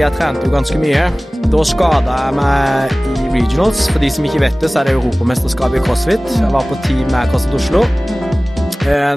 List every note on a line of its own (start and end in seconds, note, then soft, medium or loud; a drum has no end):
0.00 0.51 D2 medium
0.00 0.31 F3 loud
0.00 0.31 A3 medium
0.00 0.31 A#3 medium
0.00 0.32 C4 loud
0.00 1.40 F4 medium
0.00 1.42 G4 medium
0.00 2.76 G4 medium
0.00 0.22 A4 loud
0.00 1.40 D5 medium
0.00 2.11 F5 medium
0.10 closed hi-hat medium
0.20 0.95 A#4 loud
0.20 open hi-hat loud
0.20 tambourine medium
0.20 maracas loud
0.34 0.51 F3 loud
0.34 0.51 A3 medium
0.34 0.51 A#3 medium
0.34 0.51 C4 loud
0.34 closed hi-hat soft
0.34 maracas medium
0.45 kick loud
0.45 closed hi-hat medium
0.45 tambourine medium
0.45 maracas soft
0.59 closed hi-hat medium
0.69 0.79 G1 loud
0.69 0.82 F3 medium
0.69 0.82 A3 medium
0.69 0.82 A#3 medium
0.69 0.83 C4 loud
0.69 open hi-hat loud
0.69 tambourine medium
0.69 low conga medium
0.69 maracas loud
0.83 snare medium
0.83 closed hi-hat soft
0.83 maracas medium
0.94 kick loud
0.94 snare loud
0.94 clap loud
0.94 closed hi-hat medium
0.94 tambourine medium
0.94 maracas soft
1.08 1.15 D1 medium
1.08 1.18 F3 medium
1.08 1.18 A3 medium
1.08 1.18 A#3 medium
1.08 1.18 C4 loud
1.08 snare soft
1.08 closed hi-hat medium
1.19 open hi-hat loud
1.19 tambourine medium
1.19 maracas medium
1.33 high conga medium
1.33 maracas medium
1.43 1.53 F1 loud
1.43 1.79 G3 medium
1.43 1.79 G#3 medium
1.43 1.79 A#3 medium
1.43 1.79 D#4 loud
1.43 6.12 F4 medium
1.43 5.33 G4 medium
1.43 5.33 A#4 medium
1.43 5.33 D#5 medium
1.43 kick loud
1.43 closed hi-hat medium
1.43 tambourine medium
1.43 maracas soft
1.58 closed hi-hat medium
1.58 high conga medium
1.68 1.77 D#1 loud
1.68 2.14 F4 loud
1.68 open hi-hat loud
1.68 tambourine medium
1.68 maracas loud
1.73 5.37 D#5 medium
1.78 2.28 G3 loud
1.78 5.37 A#4 medium
1.78 maracas medium
1.82 1.89 C2 loud
1.82 2.28 G#3 medium
1.82 2.28 A#3 medium
1.82 2.28 D#4 loud
1.82 closed hi-hat soft
1.93 2.68 C2 medium
1.93 kick loud
1.93 snare loud
1.93 clap loud
1.93 closed hi-hat medium
1.93 tambourine loud
1.93 maracas soft
2.07 closed hi-hat medium
2.17 open hi-hat loud
2.17 tambourine medium
2.17 maracas loud
2.31 2.48 G3 loud
2.31 2.48 G#3 medium
2.31 2.48 A#3 medium
2.31 2.48 D#4 loud
2.31 snare soft
2.31 maracas medium
2.42 2.93 G4 loud
2.42 kick loud
2.42 closed hi-hat medium
2.42 tambourine medium
2.42 maracas soft
2.56 closed hi-hat medium
2.66 3.10 F1 loud
2.66 2.79 G3 medium
2.66 2.79 G#3 medium
2.66 2.79 A#3 medium
2.66 2.79 D#4 loud
2.66 snare soft
2.66 clap soft
2.66 open hi-hat medium
2.66 open hi-hat loud
2.66 maracas loud
2.80 closed hi-hat soft
2.80 maracas medium
2.91 3.17 G#4 loud
2.91 kick loud
2.91 snare loud
2.91 clap loud
2.91 closed hi-hat medium
2.91 tambourine medium
2.91 maracas soft
3.04 3.14 G3 loud
3.04 3.14 G#3 medium
3.04 3.15 A#3 medium
3.04 3.15 D#4 loud
3.04 closed hi-hat medium
3.16 3.25 D#1 loud
3.16 3.40 F4 loud
3.16 open hi-hat loud
3.16 tambourine medium
3.16 maracas medium
3.30 3.59 F1 medium
3.30 maracas medium
3.40 3.75 G3 medium
3.40 3.75 G#3 medium
3.40 3.76 A#3 medium
3.40 3.76 D#4 loud
3.40 3.66 G4 loud
3.40 kick loud
3.40 closed hi-hat medium
3.40 tambourine medium
3.40 maracas soft
3.54 snare soft
3.54 closed hi-hat soft
3.54 high conga medium
3.65 3.74 D#1 loud
3.65 3.91 G#4 loud
3.65 open hi-hat loud
3.65 tambourine medium
3.65 high conga medium
3.65 maracas loud
3.78 3.86 C2 medium
3.78 4.24 G3 medium
3.78 4.25 G#3 medium
3.78 4.25 A#3 medium
3.78 4.25 D#4 loud
3.78 clap soft
3.78 closed hi-hat soft
3.78 maracas medium
3.89 4.45 C2 medium
3.89 4.16 F4 medium
3.89 kick loud
3.89 snare loud
3.89 clap loud
3.89 closed hi-hat medium
3.89 tambourine medium
3.89 maracas soft
4.03 closed hi-hat medium
4.14 4.63 D#4 medium
4.14 open hi-hat loud
4.14 tambourine medium
4.14 maracas loud
4.27 4.44 G3 loud
4.27 4.44 G#3 medium
4.27 4.45 A#3 medium
4.27 4.45 D#4 loud
4.27 closed hi-hat soft
4.27 maracas medium
4.38 kick loud
4.38 open hi-hat medium
4.38 tambourine medium
4.38 maracas soft
4.53 closed hi-hat medium
4.62 4.75 G3 medium
4.62 4.76 G#3 medium
4.62 4.76 A#3 medium
4.62 4.76 D#4 loud
4.62 open hi-hat loud
4.62 tambourine medium
4.62 low conga medium
4.62 maracas loud
4.77 snare medium
4.77 closed hi-hat soft
4.77 maracas medium
4.88 kick loud
4.88 snare loud
4.88 clap loud
4.88 closed hi-hat medium
4.88 tambourine medium
4.88 maracas soft
5.01 5.11 G3 medium
5.01 5.11 G#3 medium
5.01 5.11 A#3 medium
5.01 5.11 D#4 loud
5.01 snare soft
5.01 closed hi-hat soft
5.12 5.29 F2 loud
5.12 open hi-hat loud
5.12 tambourine medium
5.12 maracas medium
5.26 high conga medium
5.26 maracas medium
5.36 5.46 D2 loud
5.36 5.72 F3 medium
5.36 8.94 F3 medium
5.36 5.72 G3 medium
5.36 8.94 G3 medium
5.36 5.72 C4 medium
5.36 5.72 E4 medium
5.36 8.94 G4 medium
5.36 8.94 C5 medium
5.36 8.94 E5 medium
5.36 kick loud
5.36 closed hi-hat medium
5.36 ride medium
5.36 tambourine medium
5.36 maracas soft
5.51 closed hi-hat medium
5.51 high conga medium
5.61 5.70 C2 loud
5.61 5.84 G4 loud
5.61 open hi-hat loud
5.61 ride medium
5.61 tambourine medium
5.61 maracas loud
5.66 8.94 E5 loud
5.75 5.82 A1 loud
5.75 6.21 F3 loud
5.75 6.21 G3 medium
5.75 6.22 C4 medium
5.75 6.22 E5 loud
5.75 closed hi-hat soft
5.75 maracas medium
5.86 6.61 A1 medium
5.86 6.32 F4 loud
5.86 kick loud
5.86 snare loud
5.86 clap loud
5.86 closed hi-hat medium
5.86 ride medium
5.86 tambourine medium
5.86 maracas soft
6.00 closed hi-hat medium
6.10 open hi-hat loud
6.10 ride medium
6.10 tambourine medium
6.10 maracas loud
6.24 6.41 F3 loud
6.24 6.41 G3 medium
6.24 6.41 C4 medium
6.24 6.42 E4 loud
6.24 snare medium
6.24 maracas medium
6.35 6.86 F4 loud
6.35 kick loud
6.35 closed hi-hat medium
6.35 ride medium
6.35 tambourine medium
6.35 maracas soft
6.49 closed hi-hat medium
6.59 7.03 D2 loud
6.59 6.72 F3 medium
6.59 6.72 G3 medium
6.59 6.73 C4 medium
6.59 6.73 E4 loud
6.59 snare soft
6.59 clap soft
6.59 open hi-hat loud
6.59 open hi-hat medium
6.59 ride medium
6.59 maracas medium
6.74 closed hi-hat soft
6.74 maracas soft
6.84 7.23 D4 loud
6.84 kick loud
6.84 snare loud
6.84 clap loud
6.84 closed hi-hat medium
6.84 ride medium
6.84 tambourine medium
6.84 maracas soft
6.98 7.08 F3 medium
6.98 7.08 G3 medium
6.98 7.08 C4 medium
6.98 7.08 E4 loud
6.98 closed hi-hat soft
7.09 7.18 C2 loud
7.09 open hi-hat loud
7.09 ride medium
7.09 tambourine medium
7.09 maracas medium
7.23 7.52 D2 medium
7.23 8.18 D4 medium
7.23 maracas medium
7.33 7.69 F3 medium
7.33 7.69 G3 medium
7.33 7.69 C4 medium
7.33 7.69 E4 medium
7.33 kick loud
7.33 closed hi-hat medium
7.33 ride medium
7.33 tambourine medium
7.33 maracas soft
7.48 snare soft
7.48 closed hi-hat medium
7.48 high conga medium
7.58 7.67 C2 loud
7.58 open hi-hat loud
7.58 ride medium
7.58 tambourine medium
7.58 maracas medium
7.72 7.79 A1 loud
7.72 8.18 F3 loud
7.72 8.18 G3 medium
7.72 8.18 C4 medium
7.72 8.18 E4 loud
7.72 clap soft
7.72 closed hi-hat soft
7.72 maracas soft
7.83 8.38 A1 medium
7.83 kick loud
7.83 snare loud
7.83 clap loud
7.83 closed hi-hat medium
7.83 ride medium
7.83 tambourine medium
7.83 maracas soft
7.97 closed hi-hat medium
8.07 open hi-hat loud
8.07 ride medium
8.07 tambourine medium
8.07 maracas medium
8.21 8.38 F3 loud
8.21 8.38 G3 medium
8.21 8.38 C4 medium
8.21 8.38 E4 loud
8.21 closed hi-hat soft
8.21 maracas soft
8.32 kick loud
8.32 closed hi-hat medium
8.32 ride medium
8.32 tambourine medium
8.32 maracas soft
8.46 closed hi-hat medium
8.56 8.66 D2 loud
8.56 8.69 F3 medium
8.56 8.69 G3 medium
8.56 8.69 C4 medium
8.56 8.69 E4 loud
8.56 open hi-hat loud
8.56 ride medium
8.56 tambourine medium
8.56 low conga medium
8.56 maracas medium
8.70 snare medium
8.70 closed hi-hat soft
8.70 maracas soft
8.81 kick loud
8.81 snare loud
8.81 clap loud
8.81 closed hi-hat medium
8.81 ride medium
8.81 tambourine medium
8.81 maracas soft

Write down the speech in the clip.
jeg trente jo ganske mye. Mm. Da skada jeg meg i regionals. For de som ikke vet det, så er det europamesterskapet i crossfit. Mm. Jeg var på team med CrossFit Oslo. Mm. Eh,